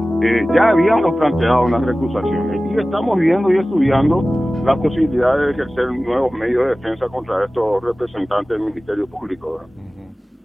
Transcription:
Already playing: E2 G#3 E4 F#4
0.10 E4
0.49 B3 E4
0.90 E4
1.32 E2
1.77 C#4
2.23 G#3 G#4
2.74 C#4
3.28 G#3
3.78 C#4
3.84 E1
3.93 B1
4.01 E3
4.10 G#3
4.18 B3
4.25 E4

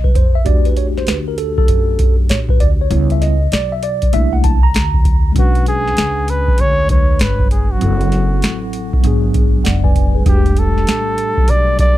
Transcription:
Already playing: C2
0.04 B4, kick
0.15 F2 C5, kick, closed hi-hat
0.35 E5
0.45 E2 A3 D4 F#4 G4 D5, kick, closed hi-hat
0.65 B4, closed hi-hat
0.77 C#5, closed hi-hat
0.98 C5, snare
1.07 D2 B4, snare, closed hi-hat
1.28 A#4
1.38 A4, closed hi-hat
1.58 A4, kick
1.68 F#2, closed hi-hat
1.99 kick, closed hi-hat
2.29 A2 C#5, snare, closed hi-hat
2.49 B4, kick
2.60 D2 D5, closed hi-hat
2.81 C#5
2.90 C#2 G3 B3 E4, closed hi-hat
3.10 E5, closed hi-hat
3.22 D#5, snare, closed hi-hat
3.52 B1 D5, snare, closed hi-hat
3.72 E5
3.83 D5, closed hi-hat
4.02 kick, closed hi-hat
4.13 C2 A3 A#3 D4 E4 E5, closed hi-hat
4.33 F#5
4.44 A5, kick, closed hi-hat
4.63 A#5
4.74 D2, snare, closed hi-hat
4.94 kick
5.05 kick, closed hi-hat
5.32 B1 G#3 C#4, kick, closed hi-hat
5.37 D4 F#4 B4
5.55 closed hi-hat
5.66 G#4, closed hi-hat
5.88 snare
5.97 C#2, snare, closed hi-hat
6.28 B4, closed hi-hat
6.48 muted upright bass stroke, kick
6.58 D2 C#5, closed hi-hat
6.87 G#3 D4 B4 C#5, kick, closed hi-hat
7.19 G1 B4, snare, closed hi-hat
7.39 kick
7.51 G#4, closed hi-hat
7.72 F#4
7.77 F#3 C4, closed hi-hat
7.81 F#1 E4 A4
8.01 closed hi-hat
8.12 snare, closed hi-hat
8.42 A1, snare, closed hi-hat
8.73 closed hi-hat
8.93 muted upright bass stroke, kick
9.00 G#1 F#3 B3, closed hi-hat
9.04 D4 G#4
9.34 kick, closed hi-hat
9.64 F1 D5 F#5, snare, closed hi-hat
9.84 B4 D5 G#5, kick
9.95 kick, closed hi-hat
10.14 G#4 B4
10.22 G3 A3, kick, closed hi-hat
10.26 E1 D4 F#4 G4
10.35 G4
10.46 closed hi-hat
10.57 A4, closed hi-hat
10.78 snare
10.87 A1, snare, closed hi-hat
11.18 closed hi-hat
11.38 muted upright bass stroke, kick
11.48 B1 D5, closed hi-hat
11.79 D5, kick, closed hi-hat

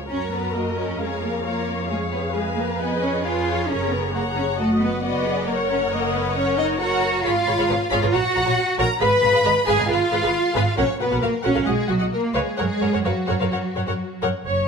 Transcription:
Already playing: F4 C#5
0.00 F3
0.09 F#2 C#4 F#4 A#4 C#5 A#5
0.32 B3 B4
0.55 A#3 A#4 D#5
0.77 C#4 C#5
0.99 F2 G#3 G#4 C#5 F5
1.22 A#3 A#4
1.45 A#3 F4 A#4 C#5
1.89 G#3 G#4 C#5 F5
2.12 B3 B4
2.34 G#3 G#4 B4 G#5
2.57 A#3 A#4
2.79 B3 G#4 B4 D#5 G#5
3.02 C#4 C#5
3.24 F4 C#5 F5 G#5
3.47 C#5
3.69 F#1 C#4 A#4 C#5 A#5
3.92 B3 B4
4.14 A#3 A#4 C#5 F#5 A#5
4.35 C#4 C#5
4.58 A3 F#4 A4 D#5 F#5
4.81 B3 B4
5.02 B3 F#4 B4 D5 D#5
5.26 G#4
5.48 A#3 A#4 C#5 F#5
5.70 C#4 C#5
5.92 A#3 A#4 D#5
6.14 B3 B4
6.36 C#4 A#4 C#5
6.58 D#4 D#5
6.79 F#4 A#4 C#5 F#5 A#5
7.24 G#1 F4 G#4 C#5 F5 B5
7.47 G#1 G#4 C#5 B5
7.58 G#1 G#4 C#5 B5
7.69 G#1 G#4 B4 C#5 A#5
7.91 G#1 F4 G#4 C#5 F5 B5
8.02 G#1 G#4 B4 C#5 A#5
8.12 A#1 F#4 C#5 F#5 A#5
8.35 A#1 F#4 C#5 F#5 A#5
8.46 A#1 F#4 C#5 F#5 A#5
8.78 A#1 F#4 A#4 C#5 F#5 A#5
9.01 G#1 G#4 B4 F5 B5
9.22 G#1 G#4 B4 F5 B5
9.32 G#1 G#4 B4 F5 B5
9.45 G#1 G#4 B4 D#5 A#5
9.66 G#1 G#4 B4 F5 G#5 B5
9.78 G#1 G#4 B4 D#5 A#5
9.88 G#1 F4 G#4 B4 F5 B5
10.12 G#1 G#4 B4 F5 B5
10.23 G#1 G#4 B4 F5 B5
10.55 G#1 G#4 B4 F5 B5
10.77 A#1 C#4 F#4 A#4 C#5 F#5
10.99 A#1 B3 F#4 A#4 B4 F#5
11.10 A#1 F#4 A#4 F#5
11.22 A#1 A#3 F#4 A#4 F5
11.43 A#1 C#4 F#4 A#4 C#5 F#5
11.54 A#1 F#4 A#4 F5
11.65 B1 G#3 F#4 G#4 D#5 F#5
11.87 B1 F#3 F#4 D#5 F#5
11.99 B1 F#4 D#5 F#5
12.12 A#3 A#4
12.34 C#2 G#3 G#4 B4 C#5 F5
12.57 F#2 G#3 G#4 A#4 C#5 F#5
12.81 F#2 A#4 C#5 F#5
12.93 F#2 A#4 C#5 F#5
13.05 F#2 F#3 F#4 A#4 B4 C#5 F5
13.28 F#2 A#4 C#5 F#5
13.40 F#2 A#4 B4 C#5 F5
13.52 F#2 A#4 C#5 F#5
13.76 F#2 A#4 C#5 F#5
13.87 F#2 A#4 C#5 F#5
14.22 F#2 A#4 C#5 F#5
14.45 F#1 C#4 C#5

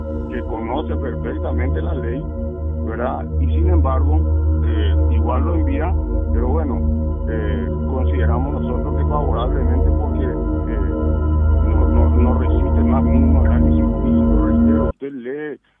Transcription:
Already playing: G#1 D#2
2.69 G#1 D#2 A#3
2.95 D#4
5.51 G#4
7.54 D#5

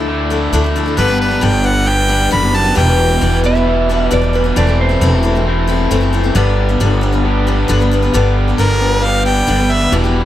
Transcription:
Already playing: D2 A4
0.00 D4 E4
0.07 D3 A3 D4 E4
0.30 A3 D4 E4 A4
0.53 D2 D3 A3 D4 E4 A4
0.64 D4 E4 A4
0.76 A3 D4 E4 A4
0.86 D4 E4 A4
0.96 G1 G2 D3 G3 B3 D4 G4 B4
1.08 G3 B3 D4 B4
1.21 B4
1.31 G3 B3 D4 B4
1.41 G1 G2 D3 G3 B3 D4 B4 G5
1.64 G3 B3 D4 B4 F#5
1.86 G2 D3 G3 B3 D4 G4 G5
2.08 G3 B3 D4 B4
2.31 F#1 G2 D3 G3 B3 D4 B4 B5
2.42 G3 B3 D4 B4
2.54 G3 B3 D4 B4 A5
2.64 G3 B3 D4 B4
2.75 E1 E2 B2 E3 G3 B3 D4 E4 B4 G5
3.09 B3 D4 B4
3.21 E1 E3 G3 B3 D4 B4
3.44 G3 B3 D4 B4 E5
3.55 B3 D4 B4
3.66 E2 B2 E3 G3 B3 E4
3.89 G3 B3 D4 B4
4.11 E1 E3 G3 B3 D4 B4 D5
4.22 B3 D4 B4
4.33 G3 B3 D4 B4
4.44 B3 D4 B4
4.56 E1 E3 A3 C4 E4 A4 D5
4.67 C4 E4 A4
4.81 C5
4.89 C4 E4 A4
5.01 E1 E3 A3 C4 E4 A4
5.23 A3 C4 E4 A4
5.35 C4 E4 A4
5.45 E3 A3 C4 E4
5.68 A3 C4 E4 A4
5.91 F#1 E3 A3 C4 E4 A4
6.01 C4 E4 A4
6.13 A3 C4 E4 A4
6.24 C4 E4 A4
6.34 G1 G2 D3 G3 B3 D4 G4 B4
6.69 G3 B3 D4 B4
6.80 G1 G2 D3 G3 B3 D4 B4
7.01 G3 B3 D4 B4
7.13 G3 B3 D4 B4
7.24 G2 D3 G3 B3 D4 G4
7.47 G3 B3 D4 B4
7.68 G1 G2 D3 G3 B3 D4 B4
7.80 G3 B3 D4 B4
7.91 G3 B3 D4 B4
8.02 G3 B3 D4 B4
8.12 G1 G2 D3 G3 B3 D4 G4 B4
8.48 G3 B3 D4 B4
8.58 G1 G2 D3 G3 B3 D4 A#4 B4
8.80 G3 B3 D4 B4
9.02 G2 D3 G3 B3 D4 G4 F5
9.25 G3 B3 D4 B4 G5
9.47 G1 G2 D3 G3 B3 D4 B4
9.59 G3 B3 D4 B4
9.70 G3 B3 D4 B4 E5
9.80 G3 B3 D4 B4
9.91 E1 E2 B2 E3 G3 B3 D4 E4 G4
10.04 B3 D4 G4

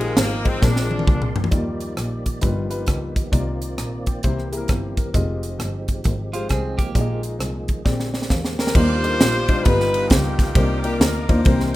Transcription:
Already playing: A#1 A#2 D#3 F3 G#3 A#4 F5 D#6
0.00 G#3 D#4 F4 G4, ride
0.17 G#1 A#3, snare, ride
0.45 G#3 C4 D#4 F4 C5, kick, ride
0.60 A#1 A#2 F3 G#3 C4 D4 A#4 D5 C6, kick, snare
0.76 snare
0.91 high tom
0.99 high tom
1.07 C2, kick, mid tom
1.22 mid tom
1.36 floor tom
1.44 floor tom
1.51 D#2 D#3 F3 G3 A#3 D#4 F4 G4 D5, kick, closed hi-hat
1.80 closed hi-hat
1.97 A#1, cross-stick, closed hi-hat
2.26 kick, closed hi-hat
2.41 G1 G2 F3 G3 B3 D#4 F4 B4, kick, closed hi-hat
2.70 G3 D#4 F4 B4, closed hi-hat
2.87 C#2 B4, kick, cross-stick, closed hi-hat
3.16 D#5, kick, closed hi-hat
3.32 C2 C3 D#3 A#3 C4 D#4 F4 D5, kick, closed hi-hat
3.62 closed hi-hat
3.78 A#1 A#5, cross-stick, closed hi-hat
4.06 G5, kick, closed hi-hat
4.23 C2 C3 E3 G3 A#3 E4 G4 C5, kick, closed hi-hat
4.38 cross-stick
4.52 A#3 E4 G4 G#4, closed hi-hat
4.57 A#4
4.68 G1 C5, kick, cross-stick, closed hi-hat
4.97 A#4, kick, closed hi-hat
5.13 F1 F3 G#3 D#4 F4 G4 D#5, kick, closed hi-hat
5.43 closed hi-hat
5.59 G1, cross-stick, closed hi-hat
5.88 kick, closed hi-hat
6.04 G#1, kick, closed hi-hat
6.33 G#3 F4 G4 C5, closed hi-hat
6.49 C2 C4 G#4, kick, cross-stick, closed hi-hat
6.78 A#3 G4, kick, cross-stick, closed hi-hat
6.95 A#1 A#2 A#3 F4 G#4 D5, kick, closed hi-hat
7.00 D#5
7.23 closed hi-hat
7.40 C2, cross-stick, closed hi-hat
7.68 kick, closed hi-hat
7.85 A#1 A#2 D3 C4 G4 G#4 D5, kick, snare
8.00 snare
8.13 D5, snare
8.22 snare
8.29 E2 F5, kick, snare
8.45 snare
8.58 A#4 G5, snare
8.67 snare
8.74 D#2 D#3 G3 D4 D#4 F4 G4 A#4 C5 D5 F5 D6, kick, crash
9.04 G3 D4 D#4 F4 A4, ride
9.09 A#4
9.19 A#1, snare, ride
9.48 G3 D4 D#4 F4 C5, kick, ride
9.64 G1 G2 G3 A#3 D#4 F4 G4 B4 D#5 G5 A#5, kick, ride
9.70 B3
9.80 snare
9.94 ride
10.09 C#2 A#3 B3 G4, kick, snare, ride
10.39 kick, snare, ride
10.54 C2 C3 A#3 D4 D#4 F4 G4 A#4 C5 D5 D6, kick, ride
10.82 A#3 D#4 F4 G4 A#4 D5, ride
10.99 D2 D4 D#4 A#4, snare, ride
11.29 D#2 A#3 D4 D#4 F4 C5, kick, ride
11.45 C2 C3 E3 A#3 C4 G4 C5 G5 C6, kick, ride
11.60 snare

